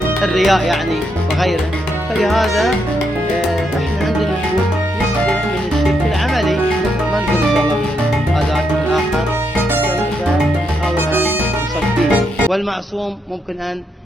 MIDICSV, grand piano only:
0, 0, Header, 1, 2, 480
1, 0, Start_track
1, 0, Key_signature, -6, "minor"
1, 0, Tempo, 284225
1, 1243, Time_signature, 4, 2, 24, 8
1, 21056, End_track
2, 0, Start_track
2, 0, Title_t, "Grand piano"
2, 0, Program_c, 0, 0
2, 37, Note_on_c, 0, 51, 84
2, 41, Note_on_c, 0, 63, 84
2, 45, Note_on_c, 0, 75, 89
2, 433, Note_off_c, 0, 51, 0
2, 435, Note_off_c, 0, 63, 0
2, 438, Note_off_c, 0, 75, 0
2, 517, Note_on_c, 0, 54, 75
2, 521, Note_on_c, 0, 66, 76
2, 527, Note_on_c, 0, 70, 73
2, 913, Note_off_c, 0, 54, 0
2, 916, Note_off_c, 0, 66, 0
2, 919, Note_off_c, 0, 70, 0
2, 999, Note_on_c, 0, 50, 84
2, 1005, Note_on_c, 0, 62, 77
2, 1009, Note_on_c, 0, 74, 82
2, 1395, Note_off_c, 0, 50, 0
2, 1398, Note_off_c, 0, 62, 0
2, 1401, Note_off_c, 0, 74, 0
2, 1476, Note_on_c, 0, 53, 75
2, 1484, Note_on_c, 0, 65, 74
2, 1489, Note_on_c, 0, 68, 74
2, 1873, Note_off_c, 0, 53, 0
2, 1877, Note_off_c, 0, 65, 0
2, 1880, Note_off_c, 0, 68, 0
2, 1952, Note_on_c, 0, 53, 78
2, 1960, Note_on_c, 0, 65, 74
2, 1963, Note_on_c, 0, 68, 79
2, 2351, Note_off_c, 0, 53, 0
2, 2356, Note_off_c, 0, 65, 0
2, 2357, Note_off_c, 0, 68, 0
2, 2441, Note_on_c, 0, 53, 77
2, 2444, Note_on_c, 0, 65, 75
2, 2448, Note_on_c, 0, 68, 75
2, 2836, Note_off_c, 0, 53, 0
2, 2838, Note_off_c, 0, 65, 0
2, 2841, Note_off_c, 0, 68, 0
2, 2912, Note_on_c, 0, 51, 84
2, 2919, Note_on_c, 0, 63, 85
2, 2922, Note_on_c, 0, 75, 88
2, 3114, Note_off_c, 0, 51, 0
2, 3118, Note_off_c, 0, 63, 0
2, 3120, Note_off_c, 0, 75, 0
2, 3155, Note_on_c, 0, 51, 81
2, 3160, Note_on_c, 0, 63, 81
2, 3164, Note_on_c, 0, 75, 78
2, 3553, Note_off_c, 0, 51, 0
2, 3556, Note_off_c, 0, 63, 0
2, 3558, Note_off_c, 0, 75, 0
2, 3637, Note_on_c, 0, 54, 74
2, 3640, Note_on_c, 0, 66, 73
2, 3647, Note_on_c, 0, 70, 75
2, 3838, Note_off_c, 0, 54, 0
2, 3839, Note_off_c, 0, 66, 0
2, 3843, Note_off_c, 0, 70, 0
2, 3877, Note_on_c, 0, 51, 89
2, 3883, Note_on_c, 0, 63, 88
2, 3885, Note_on_c, 0, 75, 88
2, 4275, Note_off_c, 0, 51, 0
2, 4278, Note_off_c, 0, 63, 0
2, 4279, Note_off_c, 0, 75, 0
2, 4360, Note_on_c, 0, 54, 79
2, 4362, Note_on_c, 0, 66, 78
2, 4367, Note_on_c, 0, 70, 79
2, 4756, Note_off_c, 0, 54, 0
2, 4758, Note_off_c, 0, 66, 0
2, 4761, Note_off_c, 0, 70, 0
2, 4844, Note_on_c, 0, 50, 89
2, 4847, Note_on_c, 0, 62, 83
2, 4849, Note_on_c, 0, 74, 81
2, 5239, Note_off_c, 0, 50, 0
2, 5241, Note_off_c, 0, 62, 0
2, 5242, Note_off_c, 0, 74, 0
2, 5324, Note_on_c, 0, 53, 79
2, 5328, Note_on_c, 0, 65, 73
2, 5336, Note_on_c, 0, 68, 75
2, 5719, Note_off_c, 0, 53, 0
2, 5722, Note_off_c, 0, 65, 0
2, 5726, Note_off_c, 0, 68, 0
2, 5799, Note_on_c, 0, 53, 77
2, 5808, Note_on_c, 0, 65, 75
2, 5812, Note_on_c, 0, 68, 76
2, 6196, Note_off_c, 0, 53, 0
2, 6201, Note_off_c, 0, 65, 0
2, 6204, Note_off_c, 0, 68, 0
2, 6288, Note_on_c, 0, 53, 72
2, 6293, Note_on_c, 0, 65, 76
2, 6299, Note_on_c, 0, 68, 76
2, 6681, Note_off_c, 0, 53, 0
2, 6684, Note_off_c, 0, 65, 0
2, 6688, Note_off_c, 0, 68, 0
2, 6759, Note_on_c, 0, 51, 80
2, 6762, Note_on_c, 0, 63, 79
2, 6769, Note_on_c, 0, 75, 78
2, 6959, Note_off_c, 0, 51, 0
2, 6961, Note_off_c, 0, 63, 0
2, 6965, Note_off_c, 0, 75, 0
2, 7004, Note_on_c, 0, 51, 86
2, 7008, Note_on_c, 0, 63, 86
2, 7013, Note_on_c, 0, 75, 82
2, 7203, Note_off_c, 0, 51, 0
2, 7205, Note_off_c, 0, 63, 0
2, 7207, Note_off_c, 0, 75, 0
2, 7234, Note_on_c, 0, 54, 77
2, 7239, Note_on_c, 0, 66, 77
2, 7247, Note_on_c, 0, 78, 80
2, 7633, Note_off_c, 0, 54, 0
2, 7636, Note_off_c, 0, 66, 0
2, 7641, Note_off_c, 0, 78, 0
2, 7721, Note_on_c, 0, 58, 82
2, 7726, Note_on_c, 0, 70, 82
2, 7729, Note_on_c, 0, 82, 80
2, 7920, Note_off_c, 0, 58, 0
2, 7924, Note_off_c, 0, 70, 0
2, 7925, Note_off_c, 0, 82, 0
2, 7963, Note_on_c, 0, 63, 77
2, 7968, Note_on_c, 0, 75, 76
2, 7973, Note_on_c, 0, 87, 72
2, 8358, Note_off_c, 0, 63, 0
2, 8361, Note_off_c, 0, 75, 0
2, 8364, Note_off_c, 0, 87, 0
2, 8448, Note_on_c, 0, 58, 74
2, 8454, Note_on_c, 0, 70, 73
2, 8459, Note_on_c, 0, 82, 71
2, 8644, Note_off_c, 0, 58, 0
2, 8648, Note_off_c, 0, 70, 0
2, 8651, Note_off_c, 0, 82, 0
2, 8692, Note_on_c, 0, 50, 91
2, 8698, Note_on_c, 0, 62, 86
2, 8702, Note_on_c, 0, 74, 95
2, 9084, Note_off_c, 0, 50, 0
2, 9087, Note_off_c, 0, 62, 0
2, 9090, Note_off_c, 0, 74, 0
2, 9169, Note_on_c, 0, 56, 80
2, 9171, Note_on_c, 0, 68, 78
2, 9179, Note_on_c, 0, 80, 78
2, 9561, Note_off_c, 0, 56, 0
2, 9563, Note_off_c, 0, 68, 0
2, 9568, Note_off_c, 0, 80, 0
2, 9647, Note_on_c, 0, 50, 89
2, 9650, Note_on_c, 0, 62, 97
2, 9658, Note_on_c, 0, 74, 90
2, 10040, Note_off_c, 0, 50, 0
2, 10042, Note_off_c, 0, 62, 0
2, 10047, Note_off_c, 0, 74, 0
2, 10135, Note_on_c, 0, 53, 84
2, 10137, Note_on_c, 0, 65, 81
2, 10143, Note_on_c, 0, 77, 84
2, 10525, Note_off_c, 0, 53, 0
2, 10526, Note_off_c, 0, 65, 0
2, 10530, Note_off_c, 0, 77, 0
2, 10611, Note_on_c, 0, 63, 79
2, 10617, Note_on_c, 0, 75, 82
2, 10621, Note_on_c, 0, 87, 79
2, 10806, Note_off_c, 0, 63, 0
2, 10810, Note_off_c, 0, 75, 0
2, 10812, Note_off_c, 0, 87, 0
2, 10849, Note_on_c, 0, 51, 90
2, 10852, Note_on_c, 0, 63, 90
2, 10862, Note_on_c, 0, 75, 91
2, 11044, Note_off_c, 0, 51, 0
2, 11046, Note_off_c, 0, 63, 0
2, 11052, Note_off_c, 0, 75, 0
2, 11090, Note_on_c, 0, 54, 79
2, 11093, Note_on_c, 0, 66, 88
2, 11101, Note_on_c, 0, 78, 85
2, 11482, Note_off_c, 0, 54, 0
2, 11484, Note_off_c, 0, 66, 0
2, 11488, Note_off_c, 0, 78, 0
2, 11568, Note_on_c, 0, 58, 80
2, 11573, Note_on_c, 0, 70, 80
2, 11579, Note_on_c, 0, 82, 84
2, 11764, Note_off_c, 0, 58, 0
2, 11767, Note_off_c, 0, 70, 0
2, 11770, Note_off_c, 0, 82, 0
2, 11811, Note_on_c, 0, 63, 74
2, 11816, Note_on_c, 0, 75, 75
2, 11822, Note_on_c, 0, 87, 74
2, 12202, Note_off_c, 0, 63, 0
2, 12205, Note_off_c, 0, 75, 0
2, 12209, Note_off_c, 0, 87, 0
2, 12287, Note_on_c, 0, 58, 72
2, 12291, Note_on_c, 0, 70, 76
2, 12299, Note_on_c, 0, 82, 74
2, 12483, Note_off_c, 0, 58, 0
2, 12485, Note_off_c, 0, 70, 0
2, 12490, Note_off_c, 0, 82, 0
2, 12526, Note_on_c, 0, 50, 87
2, 12528, Note_on_c, 0, 62, 92
2, 12534, Note_on_c, 0, 74, 95
2, 12919, Note_off_c, 0, 50, 0
2, 12921, Note_off_c, 0, 62, 0
2, 12924, Note_off_c, 0, 74, 0
2, 13004, Note_on_c, 0, 56, 80
2, 13009, Note_on_c, 0, 68, 77
2, 13013, Note_on_c, 0, 80, 78
2, 13398, Note_off_c, 0, 56, 0
2, 13401, Note_off_c, 0, 68, 0
2, 13403, Note_off_c, 0, 80, 0
2, 13477, Note_on_c, 0, 50, 91
2, 13483, Note_on_c, 0, 62, 99
2, 13490, Note_on_c, 0, 74, 95
2, 13874, Note_off_c, 0, 50, 0
2, 13877, Note_off_c, 0, 62, 0
2, 13882, Note_off_c, 0, 74, 0
2, 13967, Note_on_c, 0, 53, 85
2, 13971, Note_on_c, 0, 65, 83
2, 13973, Note_on_c, 0, 77, 80
2, 14360, Note_off_c, 0, 53, 0
2, 14362, Note_off_c, 0, 65, 0
2, 14363, Note_off_c, 0, 77, 0
2, 14440, Note_on_c, 0, 63, 80
2, 14448, Note_on_c, 0, 75, 77
2, 14452, Note_on_c, 0, 87, 75
2, 14639, Note_off_c, 0, 63, 0
2, 14643, Note_off_c, 0, 75, 0
2, 14646, Note_off_c, 0, 87, 0
2, 14689, Note_on_c, 0, 51, 91
2, 14691, Note_on_c, 0, 63, 85
2, 14698, Note_on_c, 0, 75, 83
2, 14884, Note_off_c, 0, 51, 0
2, 14885, Note_off_c, 0, 63, 0
2, 14889, Note_off_c, 0, 75, 0
2, 14934, Note_on_c, 0, 54, 81
2, 14936, Note_on_c, 0, 66, 78
2, 14943, Note_on_c, 0, 78, 76
2, 15323, Note_off_c, 0, 54, 0
2, 15325, Note_off_c, 0, 66, 0
2, 15329, Note_off_c, 0, 78, 0
2, 15412, Note_on_c, 0, 58, 79
2, 15416, Note_on_c, 0, 70, 83
2, 15422, Note_on_c, 0, 82, 84
2, 15606, Note_off_c, 0, 58, 0
2, 15608, Note_off_c, 0, 70, 0
2, 15612, Note_off_c, 0, 82, 0
2, 15648, Note_on_c, 0, 63, 71
2, 15658, Note_on_c, 0, 75, 74
2, 15659, Note_on_c, 0, 87, 78
2, 16040, Note_off_c, 0, 63, 0
2, 16046, Note_off_c, 0, 75, 0
2, 16046, Note_off_c, 0, 87, 0
2, 16128, Note_on_c, 0, 58, 70
2, 16137, Note_on_c, 0, 70, 74
2, 16138, Note_on_c, 0, 82, 72
2, 16323, Note_off_c, 0, 58, 0
2, 16328, Note_off_c, 0, 70, 0
2, 16329, Note_off_c, 0, 82, 0
2, 16368, Note_on_c, 0, 50, 90
2, 16373, Note_on_c, 0, 62, 89
2, 16378, Note_on_c, 0, 74, 89
2, 16760, Note_off_c, 0, 50, 0
2, 16763, Note_off_c, 0, 62, 0
2, 16766, Note_off_c, 0, 74, 0
2, 16848, Note_on_c, 0, 56, 83
2, 16855, Note_on_c, 0, 68, 84
2, 16858, Note_on_c, 0, 80, 87
2, 17240, Note_off_c, 0, 56, 0
2, 17244, Note_off_c, 0, 68, 0
2, 17246, Note_off_c, 0, 80, 0
2, 17331, Note_on_c, 0, 50, 89
2, 17335, Note_on_c, 0, 62, 94
2, 17341, Note_on_c, 0, 74, 91
2, 17722, Note_off_c, 0, 50, 0
2, 17724, Note_off_c, 0, 62, 0
2, 17728, Note_off_c, 0, 74, 0
2, 17810, Note_on_c, 0, 53, 80
2, 17816, Note_on_c, 0, 65, 80
2, 17820, Note_on_c, 0, 77, 82
2, 18201, Note_off_c, 0, 53, 0
2, 18204, Note_off_c, 0, 65, 0
2, 18207, Note_off_c, 0, 77, 0
2, 18288, Note_on_c, 0, 63, 82
2, 18294, Note_on_c, 0, 75, 82
2, 18300, Note_on_c, 0, 87, 80
2, 18483, Note_off_c, 0, 63, 0
2, 18487, Note_off_c, 0, 75, 0
2, 18490, Note_off_c, 0, 87, 0
2, 18524, Note_on_c, 0, 51, 89
2, 18524, Note_on_c, 0, 63, 92
2, 18532, Note_on_c, 0, 75, 93
2, 18721, Note_off_c, 0, 51, 0
2, 18721, Note_off_c, 0, 63, 0
2, 18726, Note_off_c, 0, 75, 0
2, 18765, Note_on_c, 0, 54, 82
2, 18768, Note_on_c, 0, 66, 77
2, 18773, Note_on_c, 0, 78, 84
2, 19159, Note_off_c, 0, 54, 0
2, 19160, Note_off_c, 0, 66, 0
2, 19163, Note_off_c, 0, 78, 0
2, 19242, Note_on_c, 0, 58, 87
2, 19250, Note_on_c, 0, 70, 83
2, 19253, Note_on_c, 0, 82, 81
2, 19440, Note_off_c, 0, 58, 0
2, 19444, Note_off_c, 0, 70, 0
2, 19446, Note_off_c, 0, 82, 0
2, 19476, Note_on_c, 0, 63, 69
2, 19483, Note_on_c, 0, 75, 75
2, 19487, Note_on_c, 0, 87, 74
2, 19873, Note_off_c, 0, 63, 0
2, 19877, Note_off_c, 0, 75, 0
2, 19880, Note_off_c, 0, 87, 0
2, 19964, Note_on_c, 0, 58, 71
2, 19968, Note_on_c, 0, 70, 71
2, 19976, Note_on_c, 0, 82, 69
2, 20161, Note_off_c, 0, 58, 0
2, 20163, Note_off_c, 0, 70, 0
2, 20168, Note_off_c, 0, 82, 0
2, 20204, Note_on_c, 0, 50, 92
2, 20206, Note_on_c, 0, 62, 96
2, 20212, Note_on_c, 0, 74, 93
2, 20401, Note_off_c, 0, 50, 0
2, 20402, Note_off_c, 0, 62, 0
2, 20406, Note_off_c, 0, 74, 0
2, 20445, Note_on_c, 0, 68, 100
2, 20445, Note_on_c, 0, 70, 105
2, 20446, Note_on_c, 0, 65, 101
2, 20598, Note_off_c, 0, 70, 0
2, 20599, Note_off_c, 0, 65, 0
2, 20599, Note_off_c, 0, 68, 0
2, 20925, Note_on_c, 0, 65, 96
2, 20925, Note_on_c, 0, 68, 106
2, 20927, Note_on_c, 0, 70, 100
2, 21056, Note_off_c, 0, 65, 0
2, 21056, Note_off_c, 0, 68, 0
2, 21056, Note_off_c, 0, 70, 0
2, 21056, End_track
0, 0, End_of_file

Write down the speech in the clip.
الرياء يعني وغيره. فلهذا آه، إحنا عندنا نقول نسبة من الشرك العملي. ما نقول إن شاء الله من هذاك الآخر. فنحاول أن نصفيه. والمعصوم ممكن أن